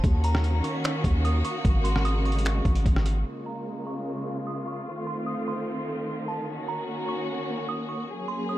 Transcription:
0.04 0.62 D#2 loud
0.04 1.63 D#3 medium
0.04 3.23 A#3 medium
0.04 1.63 C#4 medium
0.04 3.23 F#4 medium
0.04 kick loud
0.04 closed hi-hat medium
0.24 0.62 A#5 medium
0.24 closed hi-hat medium
0.35 cross-stick loud
0.44 closed hi-hat medium
0.64 1.21 C#6 medium
0.64 closed hi-hat medium
0.84 finger snap loud
0.84 closed hi-hat medium
1.04 1.43 D#2 loud
1.04 kick loud
1.04 closed hi-hat medium
1.25 1.44 D#6 medium
1.25 closed hi-hat medium
1.45 1.64 C#6 medium
1.45 closed hi-hat medium
1.65 2.61 G#1 loud
1.65 3.24 C#3 medium
1.65 3.24 G#3 medium
1.65 kick loud
1.65 closed hi-hat medium
1.84 2.04 C6 medium
1.84 closed hi-hat medium
1.96 cross-stick loud
2.05 2.24 D#6 medium
2.05 closed hi-hat medium
2.25 2.82 C#6 medium
2.25 closed hi-hat soft
2.32 closed hi-hat medium
2.39 closed hi-hat medium
2.45 finger snap loud
2.45 closed hi-hat medium
2.65 2.85 G#1 loud
2.65 kick loud
2.65 closed hi-hat soft
2.75 closed hi-hat medium
2.86 3.24 G#1 loud
2.86 kick medium
2.86 closed hi-hat medium
2.96 cross-stick medium
3.06 closed hi-hat medium
3.26 4.85 C#3 medium
3.26 4.85 G#3 medium
3.26 4.85 A#3 medium
3.26 6.45 F4 medium
3.46 3.84 A#5 medium
3.87 4.43 C#6 medium
4.47 4.66 D#6 medium
4.67 4.86 C#6 medium
4.87 8.06 D#3 medium
4.87 6.46 A3 medium
4.87 6.46 C4 medium
5.07 5.26 C6 medium
5.26 5.46 D#6 medium
5.48 6.24 C6 medium
6.28 6.47 A5 medium
6.48 8.07 A#3 medium
6.48 8.07 C#4 medium
6.48 8.07 F#4 medium
6.68 7.06 A#5 medium
7.09 7.65 C#6 medium
7.69 7.88 D#6 medium
7.89 8.08 C#6 medium
8.09 8.58 F#3 medium
8.09 8.58 A#3 medium
8.09 8.58 C#4 medium
8.09 8.58 G#4 medium
8.28 8.48 C6 medium
8.49 8.58 D#6 medium

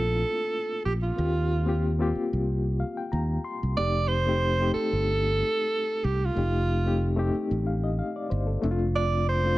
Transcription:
0.00 0.23 A#1 medium
0.00 1.19 A3 medium
0.00 0.21 A#3 medium
0.00 1.17 C4 medium
0.00 1.19 D4 medium
0.00 1.19 E4 medium
0.00 1.18 F4 medium
0.00 0.84 A4 medium
0.85 1.10 A#1 medium
0.85 0.93 G4 medium
1.03 1.96 F4 medium
1.16 2.11 D#2 loud
1.16 1.48 A#3 medium
1.16 1.48 C4 medium
1.16 1.49 F4 medium
1.16 1.49 G4 medium
1.66 1.86 A#3 medium
1.66 1.87 C4 medium
1.66 1.87 F4 medium
1.66 1.88 G4 medium
1.99 2.81 A#3 medium
1.99 2.81 C4 medium
1.99 2.81 F4 medium
1.99 2.82 G4 medium
2.15 muted fingered electric bass stroke soft
2.33 2.82 C2 medium
2.80 2.96 F5 medium
2.97 3.11 G5 medium
3.12 3.37 D#2 medium
3.12 3.42 A#5 medium
3.44 3.74 C6 medium
3.63 3.74 C2 medium
3.76 4.71 F1 medium
3.76 4.07 A3 medium
3.76 4.08 C4 medium
3.76 4.08 D#4 medium
3.76 4.09 G4 medium
3.76 4.10 D5 medium
4.08 4.73 C5 loud
4.26 4.46 A3 medium
4.26 4.46 C4 medium
4.26 4.47 D#4 medium
4.26 4.47 G4 medium
4.59 5.40 A3 medium
4.59 5.41 C4 medium
4.59 5.41 D#4 medium
4.59 5.42 G4 medium
4.74 6.06 A4 loud
4.93 5.41 G1 medium
6.04 6.29 C2 medium
6.04 6.27 G4 medium
6.25 7.20 F4 medium
6.35 7.30 F1 medium
6.35 6.67 A3 medium
6.35 6.67 C4 medium
6.35 6.68 D#4 medium
6.35 6.68 G4 medium
6.84 7.05 A3 medium
6.84 7.05 C4 medium
6.84 7.06 D#4 medium
6.84 7.06 G4 medium
7.16 7.99 A3 medium
7.16 7.99 C4 medium
7.16 8.00 D#4 medium
7.16 8.00 G4 medium
7.34 muted fingered electric bass stroke soft
7.51 8.00 A1 medium
7.67 7.83 F5 medium
7.84 7.98 D#5 medium
7.99 8.15 F5 medium
8.16 8.30 D5 medium
8.30 8.56 G1 medium
8.30 8.47 C5 medium
8.47 8.78 A4 medium
8.62 9.57 F1 medium
8.62 9.27 A3 medium
8.62 9.28 C4 medium
8.62 9.28 D4 medium
8.62 8.71 E4 medium
8.71 9.32 F4 loud
8.96 9.26 D5 loud
9.29 9.57 C5 loud
9.44 9.57 A3 medium
9.44 9.57 C4 medium
9.44 9.57 D4 medium
9.44 9.57 F4 medium

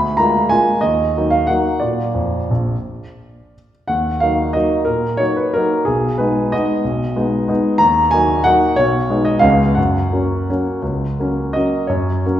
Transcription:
0.00 0.18 D2 soft
0.00 0.18 B5 medium
0.17 0.48 G#3 soft
0.17 0.48 A#3 soft
0.17 0.48 F4 soft
0.17 0.50 A#5 medium
0.49 0.80 G#3 soft
0.49 0.80 A#3 soft
0.49 0.80 F4 soft
0.49 0.82 G#5 medium
0.81 1.14 D#2 soft
0.81 1.30 D#5 medium
1.16 1.46 F#3 soft
1.16 1.46 A#3 soft
1.16 1.47 D#4 soft
1.31 1.48 F5 medium
1.47 1.79 F#3 soft
1.47 1.79 A#3 soft
1.47 1.79 D#4 soft
1.47 1.81 F#5 medium
1.80 2.05 A#2 soft
1.80 2.08 A#3 soft
1.80 2.08 F4 soft
1.80 3.70 D5 medium
2.14 2.39 F2 soft
2.51 2.74 A#1 soft
3.88 4.21 D#2 soft
3.88 4.21 F#5 medium
4.20 4.52 F#3 soft
4.20 4.52 A#3 soft
4.20 4.52 D#4 soft
4.20 4.55 F5 medium
4.53 4.84 F#3 soft
4.53 4.84 A#3 soft
4.53 4.85 D#4 soft
4.53 4.87 D#5 medium
4.85 5.19 A#2 soft
4.85 5.19 A#4 medium
5.17 5.50 F#3 soft
5.17 5.50 A#3 soft
5.17 5.50 D#4 soft
5.17 5.35 C#5 medium
5.36 5.53 B4 soft
5.54 5.84 F#3 soft
5.54 5.84 A#3 soft
5.54 5.85 D#4 soft
5.54 5.86 A#4 medium
5.85 6.18 B1 soft
5.85 6.18 G#4 medium
6.18 6.50 G#3 soft
6.18 6.49 B3 soft
6.18 6.50 D#4 soft
6.18 6.52 B4 medium
6.52 6.82 G#3 soft
6.52 6.83 B3 soft
6.52 6.83 D#4 soft
6.52 7.82 D#5 medium
6.84 7.15 B1 soft
7.16 7.46 G#3 soft
7.16 7.46 B3 soft
7.16 7.47 D#4 soft
7.48 7.78 G#3 soft
7.48 7.78 B3 soft
7.48 7.78 D#4 soft
7.78 8.12 D#2 medium
7.78 8.12 A#5 medium
8.11 8.42 F#3 soft
8.11 8.43 A#3 soft
8.11 8.43 D#4 soft
8.11 8.45 G#5 medium
8.44 8.75 F#3 soft
8.44 8.75 A#3 soft
8.44 8.75 D#4 medium
8.44 8.77 F#5 medium
8.76 9.09 B1 soft
8.76 9.26 C#5 medium
9.10 9.40 G#3 soft
9.10 9.40 B3 soft
9.10 9.41 D#4 soft
9.25 9.43 D#5 medium
9.39 9.75 C#2 medium
9.39 9.73 G#3 soft
9.39 9.73 B3 soft
9.39 9.73 C#4 soft
9.39 9.76 F5 medium
9.75 10.11 F#2 soft
9.75 11.53 F#5 medium
10.13 10.45 F#3 soft
10.13 10.45 A#3 soft
10.13 10.45 C#4 soft
10.50 10.81 F#3 soft
10.50 10.81 A#3 soft
10.50 10.81 C#4 soft
10.82 11.17 C#2 soft
11.19 11.52 F#3 soft
11.19 11.52 A#3 soft
11.19 11.52 C#4 soft
11.53 11.87 F#3 soft
11.53 11.87 A#3 soft
11.53 11.87 C#4 soft
11.53 11.89 D#5 medium
11.87 12.23 F#2 soft
11.87 12.39 C#5 medium
12.26 12.39 F#3 soft
12.26 12.39 A#3 soft
12.26 12.39 C#4 soft

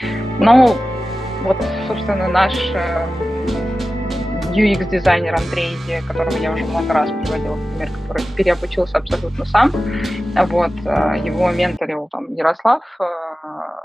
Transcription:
0.00 1.55 A1 medium
0.00 1.59 F3 soft
0.00 5.33 F3 medium
0.00 1.60 G3 soft
0.00 1.59 A3 soft
0.00 1.60 C#4 soft
0.00 1.57 G4 soft
0.00 1.57 G4 medium
0.00 5.32 A4 medium
0.00 0.39 D#5 medium
0.41 0.69 C#5 medium
0.66 1.52 C5 medium
0.66 brush sweep soft
0.66 snare soft
0.66 hi-hat pedal soft
1.59 3.43 D2 medium
1.59 3.42 F3 soft
1.59 3.46 A3 soft
1.59 3.45 C4 medium
1.59 3.48 C4 soft
1.59 3.45 D4 soft
1.59 1.62 C#5 soft
1.59 2.20 D5 medium
1.59 3.48 E5 soft
1.59 brush sweep soft
1.59 snare soft
1.64 3.45 F4 medium
2.27 2.56 C5 medium
2.53 3.20 B4 medium
2.53 brush sweep soft
2.53 snare soft
2.53 hi-hat pedal soft
3.20 3.49 A4 medium
3.43 5.34 F3 soft
3.47 5.03 G1 medium
3.47 5.36 A3 soft
3.47 5.35 B3 medium
3.47 5.38 B3 soft
3.47 5.35 E5 medium
3.47 snare soft
3.53 4.42 F4 soft
3.53 5.06 B4 soft
3.53 5.40 E5 soft
3.79 snare soft
4.10 snare soft
4.42 5.04 F4 soft
4.42 floor tom soft
4.42 hi-hat pedal soft
4.74 5.24 G4 soft
4.74 mid tom soft
5.05 5.34 G2 soft
5.05 5.55 A4 soft
5.05 mid tom medium
5.37 6.90 C2 medium
5.37 brush sweep soft
5.37 kick medium
5.37 snare soft
5.37 crash medium
6.15 6.29 B4 medium
6.26 9.08 G3 soft
6.26 6.90 A3 soft
6.26 brush sweep soft
6.26 snare soft
6.26 hi-hat pedal soft
6.34 6.93 D4 soft
6.34 6.77 E4 soft
6.34 6.64 A4 medium
6.60 6.92 C4 soft
6.78 7.00 E4 medium
6.92 9.10 A3 soft
6.92 9.11 C4 soft
6.92 9.11 D4 soft
6.92 muted upright bass stroke soft
7.03 7.20 G4 medium
7.23 9.06 G1 medium
7.23 brush sweep soft
7.23 snare soft
7.28 8.15 A4 medium
8.18 brush sweep soft
8.18 snare soft
8.18 hi-hat pedal soft
9.10 9.99 F#1 medium
9.10 brush sweep soft
9.10 snare soft
9.74 10.96 G#3 soft
9.74 10.95 A3 soft
9.74 10.97 C#4 soft
9.74 10.97 E4 soft
10.02 10.92 A#1 medium
10.02 brush sweep soft
10.02 snare soft
10.02 hi-hat pedal medium
10.96 11.77 B1 medium
10.96 11.77 G3 soft
10.96 11.77 A3 medium
10.96 11.77 D4 soft
10.96 11.77 D#4 medium
10.96 brush sweep soft

